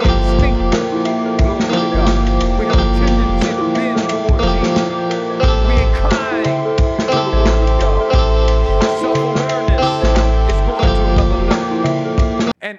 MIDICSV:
0, 0, Header, 1, 7, 480
1, 0, Start_track
1, 0, Tempo, 674157
1, 33, Time_signature, 4, 2, 24, 8
1, 8911, End_track
2, 0, Start_track
2, 0, Title_t, "Analog synth pad"
2, 0, Program_c, 0, 89
2, 26, Note_on_c, 0, 58, 80
2, 29, Note_on_c, 0, 86, 87
2, 31, Note_on_c, 0, 79, 72
2, 3841, Note_off_c, 0, 58, 0
2, 3842, Note_off_c, 0, 86, 0
2, 3843, Note_off_c, 0, 79, 0
2, 3874, Note_on_c, 0, 79, 76
2, 3875, Note_on_c, 0, 84, 92
2, 3878, Note_on_c, 0, 69, 81
2, 3878, Note_on_c, 0, 76, 79
2, 7685, Note_off_c, 0, 84, 0
2, 7687, Note_off_c, 0, 69, 0
2, 7687, Note_off_c, 0, 76, 0
2, 7709, Note_on_c, 0, 86, 94
2, 7710, Note_on_c, 0, 58, 82
2, 8911, Note_off_c, 0, 58, 0
2, 8911, Note_off_c, 0, 79, 0
2, 8911, Note_off_c, 0, 86, 0
2, 8911, End_track
3, 0, Start_track
3, 0, Title_t, "Synth bell"
3, 0, Program_c, 1, 98
3, 0, Control_c, 1, 64, 127
3, 36, Note_on_c, 1, 69, 82
3, 41, Control_c, 1, 64, 0
3, 154, Control_c, 1, 64, 127
3, 171, Note_off_c, 1, 69, 0
3, 510, Note_on_c, 1, 70, 85
3, 640, Note_off_c, 1, 70, 0
3, 655, Note_on_c, 1, 64, 79
3, 742, Note_off_c, 1, 64, 0
3, 750, Note_on_c, 1, 76, 101
3, 880, Note_off_c, 1, 76, 0
3, 894, Note_on_c, 1, 69, 73
3, 950, Note_off_c, 1, 69, 0
3, 986, Note_on_c, 1, 76, 86
3, 1125, Note_off_c, 1, 76, 0
3, 1222, Note_on_c, 1, 64, 72
3, 1356, Note_off_c, 1, 64, 0
3, 1365, Note_on_c, 1, 72, 99
3, 1836, Note_off_c, 1, 72, 0
3, 1845, Note_on_c, 1, 69, 72
3, 1906, Note_off_c, 1, 69, 0
3, 1948, Note_on_c, 1, 69, 77
3, 2086, Note_off_c, 1, 69, 0
3, 2431, Note_on_c, 1, 70, 82
3, 2561, Note_off_c, 1, 70, 0
3, 2570, Note_on_c, 1, 64, 79
3, 2660, Note_off_c, 1, 64, 0
3, 2668, Note_on_c, 1, 76, 100
3, 2800, Note_off_c, 1, 76, 0
3, 2811, Note_on_c, 1, 69, 69
3, 2869, Note_off_c, 1, 69, 0
3, 2908, Note_on_c, 1, 76, 84
3, 3047, Note_off_c, 1, 76, 0
3, 3145, Note_on_c, 1, 69, 74
3, 3278, Note_off_c, 1, 69, 0
3, 3291, Note_on_c, 1, 72, 74
3, 3381, Note_off_c, 1, 72, 0
3, 3626, Note_on_c, 1, 70, 76
3, 3758, Note_off_c, 1, 70, 0
3, 3772, Note_on_c, 1, 72, 74
3, 3861, Note_off_c, 1, 72, 0
3, 3869, Note_on_c, 1, 69, 82
3, 3883, Control_c, 1, 64, 0
3, 4007, Note_off_c, 1, 69, 0
3, 4026, Control_c, 1, 64, 127
3, 4350, Note_on_c, 1, 69, 86
3, 4480, Note_off_c, 1, 69, 0
3, 4493, Note_on_c, 1, 64, 73
3, 4582, Note_off_c, 1, 64, 0
3, 4591, Note_on_c, 1, 76, 97
3, 4721, Note_off_c, 1, 76, 0
3, 4738, Note_on_c, 1, 69, 68
3, 4792, Note_off_c, 1, 69, 0
3, 4833, Note_on_c, 1, 76, 81
3, 4969, Note_off_c, 1, 76, 0
3, 5074, Note_on_c, 1, 64, 74
3, 5202, Note_off_c, 1, 64, 0
3, 5217, Note_on_c, 1, 72, 98
3, 5682, Note_off_c, 1, 72, 0
3, 5698, Note_on_c, 1, 69, 71
3, 5752, Note_off_c, 1, 69, 0
3, 5795, Note_on_c, 1, 69, 75
3, 5930, Note_off_c, 1, 69, 0
3, 6271, Note_on_c, 1, 69, 87
3, 6401, Note_off_c, 1, 69, 0
3, 6415, Note_on_c, 1, 64, 73
3, 6503, Note_off_c, 1, 64, 0
3, 6514, Note_on_c, 1, 76, 98
3, 6642, Note_off_c, 1, 76, 0
3, 6653, Note_on_c, 1, 69, 77
3, 6710, Note_off_c, 1, 69, 0
3, 6751, Note_on_c, 1, 76, 85
3, 6888, Note_off_c, 1, 76, 0
3, 6992, Note_on_c, 1, 64, 78
3, 7121, Note_off_c, 1, 64, 0
3, 7132, Note_on_c, 1, 72, 103
3, 7599, Note_off_c, 1, 72, 0
3, 7617, Note_on_c, 1, 69, 73
3, 7672, Note_off_c, 1, 69, 0
3, 7710, Note_on_c, 1, 69, 78
3, 7723, Control_c, 1, 64, 0
3, 7840, Control_c, 1, 64, 127
3, 7848, Note_off_c, 1, 69, 0
3, 8187, Note_on_c, 1, 70, 80
3, 8319, Note_off_c, 1, 70, 0
3, 8337, Note_on_c, 1, 64, 76
3, 8424, Note_off_c, 1, 64, 0
3, 8430, Note_on_c, 1, 76, 97
3, 8560, Note_off_c, 1, 76, 0
3, 8580, Note_on_c, 1, 69, 76
3, 8633, Note_off_c, 1, 69, 0
3, 8676, Note_on_c, 1, 76, 85
3, 8811, Note_off_c, 1, 76, 0
3, 8911, End_track
4, 0, Start_track
4, 0, Title_t, "Harpsichord"
4, 0, Program_c, 2, 6
4, 4, Note_on_c, 2, 58, 84
4, 30, Note_on_c, 2, 53, 83
4, 61, Note_on_c, 2, 67, 95
4, 1195, Note_off_c, 2, 58, 0
4, 1207, Note_on_c, 2, 58, 76
4, 1208, Note_off_c, 2, 53, 0
4, 1224, Note_off_c, 2, 67, 0
4, 1233, Note_on_c, 2, 53, 73
4, 1262, Note_on_c, 2, 67, 87
4, 1914, Note_off_c, 2, 58, 0
4, 1922, Note_on_c, 2, 58, 87
4, 1930, Note_off_c, 2, 53, 0
4, 1944, Note_off_c, 2, 67, 0
4, 1951, Note_on_c, 2, 53, 78
4, 1982, Note_on_c, 2, 67, 92
4, 3114, Note_off_c, 2, 58, 0
4, 3127, Note_on_c, 2, 58, 77
4, 3129, Note_off_c, 2, 53, 0
4, 3144, Note_off_c, 2, 67, 0
4, 3153, Note_on_c, 2, 53, 69
4, 3184, Note_on_c, 2, 67, 82
4, 3836, Note_off_c, 2, 58, 0
4, 3845, Note_on_c, 2, 60, 84
4, 3850, Note_off_c, 2, 53, 0
4, 3863, Note_off_c, 2, 67, 0
4, 3871, Note_on_c, 2, 67, 75
4, 3903, Note_on_c, 2, 69, 92
4, 5036, Note_off_c, 2, 60, 0
4, 5043, Note_on_c, 2, 60, 81
4, 5049, Note_off_c, 2, 67, 0
4, 5065, Note_off_c, 2, 69, 0
4, 5075, Note_on_c, 2, 67, 73
4, 5103, Note_on_c, 2, 69, 80
4, 5755, Note_off_c, 2, 60, 0
4, 5769, Note_on_c, 2, 60, 83
4, 5770, Note_off_c, 2, 67, 0
4, 5784, Note_off_c, 2, 69, 0
4, 5802, Note_on_c, 2, 67, 77
4, 5830, Note_on_c, 2, 69, 94
4, 6956, Note_off_c, 2, 60, 0
4, 6964, Note_on_c, 2, 60, 75
4, 6974, Note_off_c, 2, 67, 0
4, 6988, Note_off_c, 2, 69, 0
4, 6994, Note_on_c, 2, 67, 70
4, 7023, Note_on_c, 2, 69, 85
4, 7675, Note_off_c, 2, 60, 0
4, 7683, Note_on_c, 2, 58, 88
4, 7690, Note_off_c, 2, 67, 0
4, 7704, Note_off_c, 2, 69, 0
4, 7712, Note_on_c, 2, 53, 79
4, 7742, Note_on_c, 2, 67, 93
4, 8872, Note_off_c, 2, 58, 0
4, 8880, Note_on_c, 2, 58, 84
4, 8889, Note_off_c, 2, 53, 0
4, 8904, Note_off_c, 2, 67, 0
4, 8911, Note_off_c, 2, 58, 0
4, 8911, End_track
5, 0, Start_track
5, 0, Title_t, "Sub bass"
5, 0, Program_c, 3, 38
5, 35, Note_on_c, 3, 31, 97
5, 390, Note_off_c, 3, 31, 0
5, 421, Note_on_c, 3, 29, 95
5, 503, Note_off_c, 3, 29, 0
5, 1378, Note_on_c, 3, 31, 84
5, 1695, Note_off_c, 3, 31, 0
5, 1714, Note_on_c, 3, 29, 99
5, 1840, Note_off_c, 3, 29, 0
5, 1952, Note_on_c, 3, 31, 98
5, 2308, Note_off_c, 3, 31, 0
5, 2336, Note_on_c, 3, 29, 97
5, 2421, Note_off_c, 3, 29, 0
5, 3149, Note_on_c, 3, 29, 87
5, 3277, Note_off_c, 3, 29, 0
5, 3870, Note_on_c, 3, 33, 98
5, 4227, Note_off_c, 3, 33, 0
5, 4257, Note_on_c, 3, 31, 96
5, 4341, Note_off_c, 3, 31, 0
5, 5214, Note_on_c, 3, 33, 83
5, 5533, Note_off_c, 3, 33, 0
5, 5552, Note_on_c, 3, 31, 99
5, 5678, Note_off_c, 3, 31, 0
5, 5794, Note_on_c, 3, 33, 96
5, 6149, Note_off_c, 3, 33, 0
5, 6178, Note_on_c, 3, 31, 96
5, 6262, Note_off_c, 3, 31, 0
5, 7136, Note_on_c, 3, 33, 89
5, 7454, Note_off_c, 3, 33, 0
5, 7472, Note_on_c, 3, 31, 98
5, 7598, Note_off_c, 3, 31, 0
5, 7708, Note_on_c, 3, 31, 100
5, 8066, Note_off_c, 3, 31, 0
5, 8096, Note_on_c, 3, 29, 91
5, 8181, Note_off_c, 3, 29, 0
5, 8911, End_track
6, 0, Start_track
6, 0, Title_t, "Darbuka"
6, 4352, Note_on_c, 9, 63, 78
6, 4424, Note_off_c, 9, 63, 0
6, 4594, Note_on_c, 9, 64, 70
6, 4666, Note_off_c, 9, 64, 0
6, 5075, Note_on_c, 9, 64, 54
6, 5146, Note_off_c, 9, 64, 0
6, 5317, Note_on_c, 9, 63, 79
6, 5388, Note_off_c, 9, 63, 0
6, 6270, Note_on_c, 9, 63, 80
6, 6341, Note_off_c, 9, 63, 0
6, 6511, Note_on_c, 9, 64, 71
6, 6583, Note_off_c, 9, 64, 0
6, 6662, Note_on_c, 9, 64, 61
6, 6733, Note_off_c, 9, 64, 0
6, 6995, Note_on_c, 9, 64, 51
6, 7067, Note_off_c, 9, 64, 0
6, 7226, Note_on_c, 9, 63, 77
6, 7297, Note_off_c, 9, 63, 0
6, 8193, Note_on_c, 9, 63, 77
6, 8264, Note_off_c, 9, 63, 0
6, 8432, Note_on_c, 9, 64, 83
6, 8504, Note_off_c, 9, 64, 0
6, 8911, End_track
7, 0, Start_track
7, 0, Title_t, "Drums"
7, 34, Note_on_c, 9, 36, 110
7, 38, Note_on_c, 9, 51, 78
7, 105, Note_off_c, 9, 36, 0
7, 109, Note_off_c, 9, 51, 0
7, 276, Note_on_c, 9, 36, 88
7, 279, Note_on_c, 9, 51, 63
7, 347, Note_off_c, 9, 36, 0
7, 351, Note_off_c, 9, 51, 0
7, 512, Note_on_c, 9, 51, 93
7, 519, Note_on_c, 9, 38, 117
7, 583, Note_off_c, 9, 51, 0
7, 590, Note_off_c, 9, 38, 0
7, 749, Note_on_c, 9, 51, 64
7, 820, Note_off_c, 9, 51, 0
7, 987, Note_on_c, 9, 51, 75
7, 992, Note_on_c, 9, 36, 95
7, 1058, Note_off_c, 9, 51, 0
7, 1063, Note_off_c, 9, 36, 0
7, 1136, Note_on_c, 9, 38, 62
7, 1207, Note_off_c, 9, 38, 0
7, 1233, Note_on_c, 9, 51, 69
7, 1304, Note_off_c, 9, 51, 0
7, 1470, Note_on_c, 9, 51, 93
7, 1472, Note_on_c, 9, 38, 108
7, 1541, Note_off_c, 9, 51, 0
7, 1543, Note_off_c, 9, 38, 0
7, 1612, Note_on_c, 9, 51, 48
7, 1683, Note_off_c, 9, 51, 0
7, 1712, Note_on_c, 9, 51, 77
7, 1783, Note_off_c, 9, 51, 0
7, 1945, Note_on_c, 9, 51, 80
7, 1949, Note_on_c, 9, 36, 115
7, 2016, Note_off_c, 9, 51, 0
7, 2020, Note_off_c, 9, 36, 0
7, 2188, Note_on_c, 9, 51, 70
7, 2259, Note_off_c, 9, 51, 0
7, 2430, Note_on_c, 9, 51, 83
7, 2437, Note_on_c, 9, 38, 112
7, 2501, Note_off_c, 9, 51, 0
7, 2508, Note_off_c, 9, 38, 0
7, 2670, Note_on_c, 9, 51, 55
7, 2742, Note_off_c, 9, 51, 0
7, 2821, Note_on_c, 9, 38, 51
7, 2892, Note_off_c, 9, 38, 0
7, 2913, Note_on_c, 9, 51, 88
7, 2984, Note_off_c, 9, 51, 0
7, 3052, Note_on_c, 9, 36, 102
7, 3123, Note_off_c, 9, 36, 0
7, 3154, Note_on_c, 9, 51, 64
7, 3226, Note_off_c, 9, 51, 0
7, 3295, Note_on_c, 9, 38, 53
7, 3367, Note_off_c, 9, 38, 0
7, 3389, Note_on_c, 9, 51, 79
7, 3391, Note_on_c, 9, 38, 107
7, 3460, Note_off_c, 9, 51, 0
7, 3462, Note_off_c, 9, 38, 0
7, 3637, Note_on_c, 9, 51, 69
7, 3708, Note_off_c, 9, 51, 0
7, 3868, Note_on_c, 9, 36, 97
7, 3871, Note_on_c, 9, 51, 85
7, 3939, Note_off_c, 9, 36, 0
7, 3942, Note_off_c, 9, 51, 0
7, 4108, Note_on_c, 9, 36, 87
7, 4115, Note_on_c, 9, 51, 74
7, 4179, Note_off_c, 9, 36, 0
7, 4186, Note_off_c, 9, 51, 0
7, 4346, Note_on_c, 9, 51, 94
7, 4354, Note_on_c, 9, 38, 122
7, 4418, Note_off_c, 9, 51, 0
7, 4426, Note_off_c, 9, 38, 0
7, 4588, Note_on_c, 9, 51, 62
7, 4659, Note_off_c, 9, 51, 0
7, 4826, Note_on_c, 9, 51, 83
7, 4832, Note_on_c, 9, 36, 101
7, 4897, Note_off_c, 9, 51, 0
7, 4903, Note_off_c, 9, 36, 0
7, 4974, Note_on_c, 9, 38, 59
7, 5045, Note_off_c, 9, 38, 0
7, 5067, Note_on_c, 9, 51, 68
7, 5138, Note_off_c, 9, 51, 0
7, 5307, Note_on_c, 9, 51, 84
7, 5308, Note_on_c, 9, 38, 102
7, 5378, Note_off_c, 9, 51, 0
7, 5379, Note_off_c, 9, 38, 0
7, 5462, Note_on_c, 9, 51, 47
7, 5533, Note_off_c, 9, 51, 0
7, 5557, Note_on_c, 9, 51, 71
7, 5628, Note_off_c, 9, 51, 0
7, 5791, Note_on_c, 9, 51, 82
7, 5792, Note_on_c, 9, 36, 107
7, 5862, Note_off_c, 9, 51, 0
7, 5863, Note_off_c, 9, 36, 0
7, 6036, Note_on_c, 9, 51, 65
7, 6107, Note_off_c, 9, 51, 0
7, 6276, Note_on_c, 9, 51, 96
7, 6279, Note_on_c, 9, 38, 104
7, 6347, Note_off_c, 9, 51, 0
7, 6350, Note_off_c, 9, 38, 0
7, 6515, Note_on_c, 9, 51, 72
7, 6586, Note_off_c, 9, 51, 0
7, 6659, Note_on_c, 9, 38, 52
7, 6730, Note_off_c, 9, 38, 0
7, 6758, Note_on_c, 9, 51, 82
7, 6829, Note_off_c, 9, 51, 0
7, 6894, Note_on_c, 9, 36, 86
7, 6965, Note_off_c, 9, 36, 0
7, 6997, Note_on_c, 9, 51, 75
7, 7069, Note_off_c, 9, 51, 0
7, 7143, Note_on_c, 9, 38, 54
7, 7215, Note_off_c, 9, 38, 0
7, 7232, Note_on_c, 9, 51, 89
7, 7239, Note_on_c, 9, 38, 125
7, 7303, Note_off_c, 9, 51, 0
7, 7310, Note_off_c, 9, 38, 0
7, 7471, Note_on_c, 9, 51, 65
7, 7543, Note_off_c, 9, 51, 0
7, 7709, Note_on_c, 9, 36, 116
7, 7711, Note_on_c, 9, 51, 86
7, 7781, Note_off_c, 9, 36, 0
7, 7782, Note_off_c, 9, 51, 0
7, 7949, Note_on_c, 9, 36, 100
7, 7960, Note_on_c, 9, 51, 75
7, 8020, Note_off_c, 9, 36, 0
7, 8031, Note_off_c, 9, 51, 0
7, 8193, Note_on_c, 9, 51, 90
7, 8194, Note_on_c, 9, 38, 115
7, 8265, Note_off_c, 9, 38, 0
7, 8265, Note_off_c, 9, 51, 0
7, 8440, Note_on_c, 9, 51, 67
7, 8511, Note_off_c, 9, 51, 0
7, 8671, Note_on_c, 9, 36, 105
7, 8680, Note_on_c, 9, 51, 82
7, 8742, Note_off_c, 9, 36, 0
7, 8752, Note_off_c, 9, 51, 0
7, 8824, Note_on_c, 9, 38, 60
7, 8895, Note_off_c, 9, 38, 0
7, 8911, End_track
0, 0, End_of_file